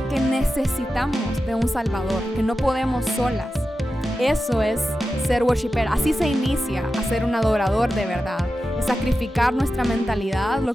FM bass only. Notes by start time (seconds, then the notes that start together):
0.05 C2
0.17 C2
0.41 C2
0.65 F1
0.89 F1
1.01 F1
1.25 F1
1.38 F1
1.62 F1
1.86 F1
1.98 F1
2.10 F1
2.34 F1
2.59 A1
2.83 A1
2.95 A1
3.19 A1
3.31 A1
3.55 A1
3.80 A1
3.92 A1
4.04 A1
4.28 A1
4.52 D2
4.76 D2
4.88 D2
5.13 D2
5.25 D2
5.49 D2
5.73 D2
5.85 D2
5.97 D2
6.22 D2
6.46 C2
6.70 C2
6.82 C2
7.06 C2
7.18 C2
7.43 C2
7.67 C2
7.79 C2
7.91 C2
8.15 C2
8.39 F1
8.63 F1
8.76 F1
9.00 F1
9.12 F1
9.36 F1
9.60 F1
9.72 F1
9.84 F1
10.09 F1
10.33 A1
10.57 A1